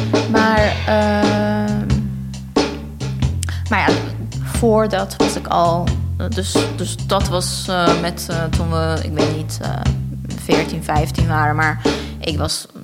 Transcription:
Already playing: A2
0.13 snare
0.35 G2, snare
0.57 F1, kick, crash
1.01 closed hi-hat
1.22 A1, snare, closed hi-hat
1.68 C2, closed hi-hat
1.90 C2, kick, closed hi-hat
2.33 closed hi-hat
2.56 D2, snare, closed hi-hat
3.00 C2, snare, closed hi-hat
3.22 F1, kick, closed hi-hat
3.66 closed hi-hat
3.87 A1, snare, closed hi-hat
4.32 C2, closed hi-hat
4.54 C2, kick, closed hi-hat
4.98 closed hi-hat
5.20 D2, snare, closed hi-hat
5.65 C2, closed hi-hat
5.87 F1, kick, closed hi-hat
6.32 closed hi-hat
6.54 A1, snare, closed hi-hat
6.98 C2, closed hi-hat
7.20 C2, kick, closed hi-hat
7.65 closed hi-hat
7.86 D2, snare, closed hi-hat
8.31 C2, snare, closed hi-hat
8.53 F1, kick, closed hi-hat
8.96 closed hi-hat
9.19 A1, snare, closed hi-hat
9.63 C2, closed hi-hat
9.85 C2, kick, closed hi-hat
10.30 closed hi-hat
10.51 D2, snare, closed hi-hat
10.96 C2, kick, closed hi-hat
11.18 A#1, kick, closed hi-hat
11.62 closed hi-hat
11.85 D2, snare, closed hi-hat
12.29 F2, closed hi-hat

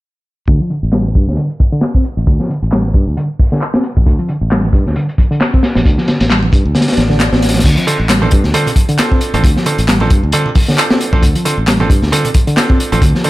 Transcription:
0.48 D2 D3, kick, closed hi-hat
0.61 F3, closed hi-hat
0.70 D3, closed hi-hat
0.83 A1
0.92 G3, snare, clap, closed hi-hat
1.15 G2, kick, closed hi-hat
1.27 D2, snare
1.37 D3, closed hi-hat
1.50 closed hi-hat
1.60 kick, closed hi-hat
1.72 D3, closed hi-hat
1.81 snare, clap, closed hi-hat
1.95 C4, kick
2.04 closed hi-hat
2.17 A1, closed hi-hat
2.27 D2 D3, kick, closed hi-hat
2.40 F3, snare
2.50 D3, closed hi-hat
2.62 A1, closed hi-hat
2.72 G3, snare, clap, closed hi-hat
2.94 G2, kick, closed hi-hat
3.07 D2
3.17 D3, closed hi-hat
3.39 kick, open hi-hat
3.52 D3, snare
3.61 clap, closed hi-hat
3.74 C4, snare
3.84 closed hi-hat
3.97 A1, kick
4.06 D2 D3, kick, closed hi-hat
4.19 F3, closed hi-hat
4.28 D3, closed hi-hat
4.41 A1
4.51 G3, snare, clap, closed hi-hat
4.65 high conga
4.73 G2, kick, closed hi-hat, low conga
4.86 D2, snare
4.96 D3, closed hi-hat
5.09 closed hi-hat
5.18 kick, closed hi-hat, high conga
5.31 D3, closed hi-hat
5.41 snare, clap, closed hi-hat
5.53 C4, kick
5.63 snare, closed hi-hat
5.75 A1, snare, closed hi-hat, high conga
5.85 D2 D3, kick, closed hi-hat
5.98 F3, snare
6.08 D3, snare, closed hi-hat
6.20 A1, snare, closed hi-hat
6.30 G3, snare, clap, closed hi-hat
6.43 high conga
6.52 G2, kick, closed hi-hat, low conga
6.65 D2
6.75 D3, snare, closed hi-hat, swell
6.81 snare, closed hi-hat
6.88 snare, closed hi-hat
6.92 snare, closed hi-hat
6.97 A1, snare, closed hi-hat, high conga
7.10 D3, snare
7.20 snare, clap, closed hi-hat
7.32 A1 C4, snare
7.42 snare, closed hi-hat
7.49 snare, closed hi-hat
7.54 snare, closed hi-hat, high conga
7.59 snare, closed hi-hat
7.64 D2 D3, kick, closed hi-hat, crash
7.77 F3, closed hi-hat
7.87 D3 C4 D4 F4 A4, closed hi-hat
8.00 A1
8.09 G3, snare, clap, closed hi-hat
8.22 C4 D4 F4 A4, high conga, low conga
8.31 G2, kick, closed hi-hat
8.44 D2, snare
8.54 D3 C4 D4 F4 A4, closed hi-hat
8.66 closed hi-hat, low conga
8.76 kick, closed hi-hat, high conga
8.89 D3, closed hi-hat
8.98 C4 D4 F4 A4, snare, clap, closed hi-hat
9.11 C4, kick
9.21 closed hi-hat
9.34 A1 C4 D4 F4 A4, closed hi-hat, high conga
9.44 D2 D3, kick, closed hi-hat
9.56 F3, snare
9.66 D3 C4 D4 F4 A4, closed hi-hat
9.78 A1, closed hi-hat
9.88 G3, snare, clap, closed hi-hat
10.00 C4 D4 F4 A4, high conga, low conga
10.10 G2, kick, closed hi-hat
10.23 D2
10.32 D3 C4 D4 F4 A4, closed hi-hat
10.46 low conga
10.55 kick, open hi-hat, high conga
10.69 D3, snare
10.78 C4 D4 F4 A4, clap, closed hi-hat
10.90 C4, snare
11.01 closed hi-hat
11.13 A1 C4 D4 F4 A4, kick, high conga
11.23 D2 D3, kick, closed hi-hat
11.35 F3, closed hi-hat
11.45 D3 C4 D4 F4 A4, closed hi-hat
11.58 A1
11.67 G3, snare, clap, closed hi-hat
11.80 C4 D4 F4 A4, high conga, low conga
11.90 G2, kick, closed hi-hat
12.02 D2, snare
12.12 D3 C4 D4 F4 A4, closed hi-hat
12.25 closed hi-hat, low conga
12.34 kick, closed hi-hat, high conga
12.47 D3, closed hi-hat
12.57 C4 D4 F4 A4, snare, clap, closed hi-hat
12.70 C4, kick
12.80 closed hi-hat
12.92 A1 C4 D4 F4 A4, closed hi-hat, high conga
13.02 D2 D3, kick, closed hi-hat
13.14 F3, snare
13.24 D3 C4 D4 F4 A4, closed hi-hat

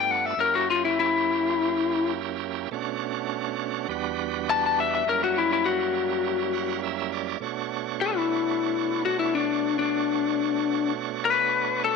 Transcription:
Already playing: G2 A3 B3 D4 F4
0.00 G5
0.11 F#5
0.26 E5
0.37 F#2 A#3 C#4 E4 G4 A#4
0.55 F#4
0.70 F4
0.85 E4
1.00 E4
2.71 B2 A3 C#4 D4 F#4
3.88 E2 G3 B3 D4 F#4
4.50 A5
4.66 A5
4.80 E5
4.95 E5
5.06 F#2 G3 A#3 C#4 E4 A#4
5.24 F#4
5.38 E4
5.53 E4
5.66 F#4
6.53 F#5
6.83 E5
7.13 D5
7.40 B2 A3 D4 F#4 C#5
8.01 A4
8.17 E4
9.05 F#4
9.19 E4
9.35 D4
9.79 D4
11.25 B4
11.84 A4

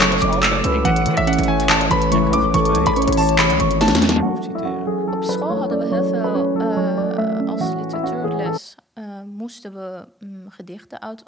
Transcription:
Already playing: F#1 F#3 A3 C#4 E4 A4 C#5
0.00 F#3 C#6, clap, closed hi-hat
0.12 closed hi-hat
0.22 F#1 F#3 D6, closed hi-hat
0.33 closed hi-hat
0.42 A3 E6, clap, closed hi-hat
0.64 C#2 C#4 B4, closed hi-hat
0.84 A1 E3 A3 E4 C#5 F#5, closed hi-hat
0.96 closed hi-hat
1.06 E3, closed hi-hat
1.17 A1 E5, closed hi-hat
1.27 C#4 F#5, closed hi-hat
1.33 closed hi-hat
1.39 A1, closed hi-hat
1.44 closed hi-hat
1.48 E3 C#5 G#5
1.60 closed hi-hat
1.69 E3 A5, clap, closed hi-hat
1.81 closed hi-hat
1.90 A1 E3 B4 B5, closed hi-hat
2.02 closed hi-hat
2.11 C#2 A2 E3 A3 C#6, closed hi-hat
2.33 B1 C#4 D6, closed hi-hat
2.44 A1
2.54 A1 E3 A4 C#6, closed hi-hat
2.65 closed hi-hat
2.75 C#2, closed hi-hat
2.86 A1 B5, closed hi-hat
2.96 C#4 C#5 C#6, closed hi-hat
3.02 closed hi-hat
3.08 A1, closed hi-hat
3.13 closed hi-hat
3.17 E3 A5, open hi-hat
3.29 closed hi-hat
3.39 E3 B5, clap, closed hi-hat
3.50 C#2, closed hi-hat
3.59 G#1 E3 C#6, closed hi-hat
3.71 closed hi-hat
3.81 A3 A5, snare, closed hi-hat
3.88 snare, closed hi-hat
3.92 E2, snare, closed hi-hat
4.01 C#4, snare, closed hi-hat
4.09 snare, closed hi-hat
4.16 snare, closed hi-hat
4.22 F#2 E3 F#3 F#4 A4
4.34 closed hi-hat
4.44 closed hi-hat
4.55 E4, closed hi-hat
4.65 C#4 F#4, closed hi-hat
4.71 closed hi-hat
4.77 closed hi-hat
4.82 closed hi-hat
4.87 F#3 G#4
4.98 closed hi-hat
5.07 F#3 A4, closed hi-hat
5.19 closed hi-hat
5.29 F#3 B4, closed hi-hat
5.40 closed hi-hat
5.49 A3 C#5, closed hi-hat
5.71 C#4 D5, closed hi-hat
5.91 F#3 C#5, closed hi-hat
6.03 closed hi-hat
6.13 closed hi-hat
6.24 B4, closed hi-hat
6.34 C#4 C#5, closed hi-hat
6.40 closed hi-hat
6.46 closed hi-hat
6.51 closed hi-hat
6.55 F#3 A4
6.67 closed hi-hat
6.76 F#3 C#5, closed hi-hat
6.88 closed hi-hat
6.98 F#3 D5, closed hi-hat
7.09 closed hi-hat
7.18 A3 E5, closed hi-hat
7.40 C#4, closed hi-hat
7.60 A2 E3 C#4 F#4, closed hi-hat
7.72 closed hi-hat
7.82 closed hi-hat
7.93 E4, closed hi-hat
8.03 C#4 F#4, closed hi-hat
8.09 closed hi-hat
8.15 closed hi-hat
8.20 closed hi-hat
8.24 E3 G#4
8.36 closed hi-hat
8.45 E3 A4, closed hi-hat

